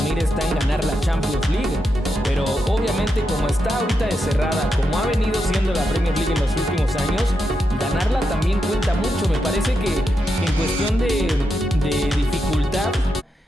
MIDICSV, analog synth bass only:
0, 0, Header, 1, 2, 480
1, 0, Start_track
1, 0, Key_signature, 3, "minor"
1, 0, Tempo, 410959
1, 1198, Time_signature, 4, 2, 24, 8
1, 15444, End_track
2, 0, Start_track
2, 0, Title_t, "Analog synth bass"
2, 0, Program_c, 0, 38
2, 118, Note_on_c, 0, 30, 98
2, 191, Note_off_c, 0, 30, 0
2, 358, Note_on_c, 0, 30, 88
2, 431, Note_off_c, 0, 30, 0
2, 478, Note_on_c, 0, 30, 98
2, 551, Note_off_c, 0, 30, 0
2, 598, Note_on_c, 0, 30, 90
2, 671, Note_off_c, 0, 30, 0
2, 838, Note_on_c, 0, 30, 88
2, 911, Note_off_c, 0, 30, 0
2, 958, Note_on_c, 0, 30, 96
2, 1031, Note_off_c, 0, 30, 0
2, 1078, Note_on_c, 0, 30, 90
2, 1151, Note_off_c, 0, 30, 0
2, 1318, Note_on_c, 0, 30, 87
2, 1391, Note_off_c, 0, 30, 0
2, 1438, Note_on_c, 0, 32, 103
2, 1511, Note_off_c, 0, 32, 0
2, 1558, Note_on_c, 0, 30, 95
2, 1631, Note_off_c, 0, 30, 0
2, 1798, Note_on_c, 0, 30, 89
2, 1871, Note_off_c, 0, 30, 0
2, 1918, Note_on_c, 0, 30, 101
2, 1991, Note_off_c, 0, 30, 0
2, 2038, Note_on_c, 0, 30, 95
2, 2111, Note_off_c, 0, 30, 0
2, 2278, Note_on_c, 0, 30, 86
2, 2351, Note_off_c, 0, 30, 0
2, 2398, Note_on_c, 0, 30, 99
2, 2471, Note_off_c, 0, 30, 0
2, 2518, Note_on_c, 0, 30, 92
2, 2591, Note_off_c, 0, 30, 0
2, 2758, Note_on_c, 0, 30, 86
2, 2831, Note_off_c, 0, 30, 0
2, 2878, Note_on_c, 0, 30, 97
2, 2951, Note_off_c, 0, 30, 0
2, 2998, Note_on_c, 0, 30, 90
2, 3071, Note_off_c, 0, 30, 0
2, 3238, Note_on_c, 0, 30, 83
2, 3311, Note_off_c, 0, 30, 0
2, 3358, Note_on_c, 0, 32, 97
2, 3431, Note_off_c, 0, 32, 0
2, 3478, Note_on_c, 0, 30, 92
2, 3550, Note_off_c, 0, 30, 0
2, 3718, Note_on_c, 0, 30, 86
2, 3791, Note_off_c, 0, 30, 0
2, 3838, Note_on_c, 0, 30, 98
2, 3911, Note_off_c, 0, 30, 0
2, 3958, Note_on_c, 0, 30, 93
2, 4031, Note_off_c, 0, 30, 0
2, 4198, Note_on_c, 0, 30, 85
2, 4271, Note_off_c, 0, 30, 0
2, 4318, Note_on_c, 0, 30, 96
2, 4391, Note_off_c, 0, 30, 0
2, 4438, Note_on_c, 0, 42, 95
2, 4511, Note_off_c, 0, 42, 0
2, 4678, Note_on_c, 0, 30, 87
2, 4750, Note_off_c, 0, 30, 0
2, 4798, Note_on_c, 0, 30, 102
2, 4870, Note_off_c, 0, 30, 0
2, 4918, Note_on_c, 0, 30, 93
2, 4990, Note_off_c, 0, 30, 0
2, 5158, Note_on_c, 0, 30, 85
2, 5231, Note_off_c, 0, 30, 0
2, 5278, Note_on_c, 0, 32, 98
2, 5351, Note_off_c, 0, 32, 0
2, 5398, Note_on_c, 0, 30, 98
2, 5470, Note_off_c, 0, 30, 0
2, 5638, Note_on_c, 0, 30, 88
2, 5710, Note_off_c, 0, 30, 0
2, 5758, Note_on_c, 0, 30, 101
2, 5830, Note_off_c, 0, 30, 0
2, 5878, Note_on_c, 0, 30, 93
2, 5950, Note_off_c, 0, 30, 0
2, 6118, Note_on_c, 0, 30, 89
2, 6191, Note_off_c, 0, 30, 0
2, 6238, Note_on_c, 0, 30, 96
2, 6311, Note_off_c, 0, 30, 0
2, 6358, Note_on_c, 0, 30, 93
2, 6430, Note_off_c, 0, 30, 0
2, 6598, Note_on_c, 0, 30, 87
2, 6670, Note_off_c, 0, 30, 0
2, 6718, Note_on_c, 0, 30, 97
2, 6791, Note_off_c, 0, 30, 0
2, 6838, Note_on_c, 0, 30, 96
2, 6910, Note_off_c, 0, 30, 0
2, 7078, Note_on_c, 0, 30, 83
2, 7150, Note_off_c, 0, 30, 0
2, 7197, Note_on_c, 0, 32, 101
2, 7270, Note_off_c, 0, 32, 0
2, 7318, Note_on_c, 0, 30, 97
2, 7390, Note_off_c, 0, 30, 0
2, 7558, Note_on_c, 0, 30, 86
2, 7630, Note_off_c, 0, 30, 0
2, 7678, Note_on_c, 0, 30, 98
2, 7750, Note_off_c, 0, 30, 0
2, 7798, Note_on_c, 0, 30, 91
2, 7871, Note_off_c, 0, 30, 0
2, 8038, Note_on_c, 0, 30, 86
2, 8110, Note_off_c, 0, 30, 0
2, 8158, Note_on_c, 0, 30, 99
2, 8230, Note_off_c, 0, 30, 0
2, 8278, Note_on_c, 0, 30, 96
2, 8350, Note_off_c, 0, 30, 0
2, 8518, Note_on_c, 0, 30, 87
2, 8590, Note_off_c, 0, 30, 0
2, 8638, Note_on_c, 0, 30, 102
2, 8710, Note_off_c, 0, 30, 0
2, 8758, Note_on_c, 0, 30, 95
2, 8831, Note_off_c, 0, 30, 0
2, 8998, Note_on_c, 0, 30, 82
2, 9071, Note_off_c, 0, 30, 0
2, 9118, Note_on_c, 0, 32, 99
2, 9191, Note_off_c, 0, 32, 0
2, 9238, Note_on_c, 0, 30, 97
2, 9311, Note_off_c, 0, 30, 0
2, 9478, Note_on_c, 0, 30, 89
2, 9551, Note_off_c, 0, 30, 0
2, 9598, Note_on_c, 0, 30, 99
2, 9670, Note_off_c, 0, 30, 0
2, 9718, Note_on_c, 0, 30, 95
2, 9791, Note_off_c, 0, 30, 0
2, 9958, Note_on_c, 0, 30, 88
2, 10031, Note_off_c, 0, 30, 0
2, 10078, Note_on_c, 0, 30, 99
2, 10151, Note_off_c, 0, 30, 0
2, 10198, Note_on_c, 0, 30, 92
2, 10271, Note_off_c, 0, 30, 0
2, 10438, Note_on_c, 0, 30, 89
2, 10510, Note_off_c, 0, 30, 0
2, 10558, Note_on_c, 0, 30, 97
2, 10631, Note_off_c, 0, 30, 0
2, 10678, Note_on_c, 0, 30, 90
2, 10751, Note_off_c, 0, 30, 0
2, 10918, Note_on_c, 0, 30, 82
2, 10991, Note_off_c, 0, 30, 0
2, 11038, Note_on_c, 0, 32, 101
2, 11110, Note_off_c, 0, 32, 0
2, 11158, Note_on_c, 0, 30, 93
2, 11231, Note_off_c, 0, 30, 0
2, 11398, Note_on_c, 0, 30, 87
2, 11471, Note_off_c, 0, 30, 0
2, 11518, Note_on_c, 0, 30, 98
2, 11591, Note_off_c, 0, 30, 0
2, 11638, Note_on_c, 0, 30, 92
2, 11711, Note_off_c, 0, 30, 0
2, 11878, Note_on_c, 0, 30, 88
2, 11951, Note_off_c, 0, 30, 0
2, 11998, Note_on_c, 0, 30, 101
2, 12071, Note_off_c, 0, 30, 0
2, 12118, Note_on_c, 0, 42, 92
2, 12191, Note_off_c, 0, 42, 0
2, 12358, Note_on_c, 0, 30, 86
2, 12430, Note_off_c, 0, 30, 0
2, 12478, Note_on_c, 0, 30, 103
2, 12551, Note_off_c, 0, 30, 0
2, 12598, Note_on_c, 0, 30, 92
2, 12671, Note_off_c, 0, 30, 0
2, 12838, Note_on_c, 0, 30, 84
2, 12911, Note_off_c, 0, 30, 0
2, 12958, Note_on_c, 0, 32, 99
2, 13031, Note_off_c, 0, 32, 0
2, 13078, Note_on_c, 0, 30, 95
2, 13151, Note_off_c, 0, 30, 0
2, 13318, Note_on_c, 0, 30, 87
2, 13391, Note_off_c, 0, 30, 0
2, 13438, Note_on_c, 0, 30, 100
2, 13510, Note_off_c, 0, 30, 0
2, 13558, Note_on_c, 0, 30, 93
2, 13630, Note_off_c, 0, 30, 0
2, 13798, Note_on_c, 0, 30, 83
2, 13870, Note_off_c, 0, 30, 0
2, 13918, Note_on_c, 0, 30, 100
2, 13991, Note_off_c, 0, 30, 0
2, 14038, Note_on_c, 0, 30, 91
2, 14110, Note_off_c, 0, 30, 0
2, 14278, Note_on_c, 0, 30, 86
2, 14351, Note_off_c, 0, 30, 0
2, 14398, Note_on_c, 0, 30, 99
2, 14470, Note_off_c, 0, 30, 0
2, 14518, Note_on_c, 0, 30, 91
2, 14590, Note_off_c, 0, 30, 0
2, 14758, Note_on_c, 0, 30, 87
2, 14831, Note_off_c, 0, 30, 0
2, 14878, Note_on_c, 0, 32, 102
2, 14951, Note_off_c, 0, 32, 0
2, 14998, Note_on_c, 0, 30, 96
2, 15071, Note_off_c, 0, 30, 0
2, 15238, Note_on_c, 0, 30, 86
2, 15311, Note_off_c, 0, 30, 0
2, 15358, Note_on_c, 0, 30, 96
2, 15430, Note_off_c, 0, 30, 0
2, 15444, End_track
0, 0, End_of_file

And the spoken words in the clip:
mira está en ganar la Champions League. Pero obviamente como está ahorita de cerrada, como ha venido siendo la Premier League en los últimos años, ganarla también cuenta mucho. Me parece que, en cuestión de, dificultad,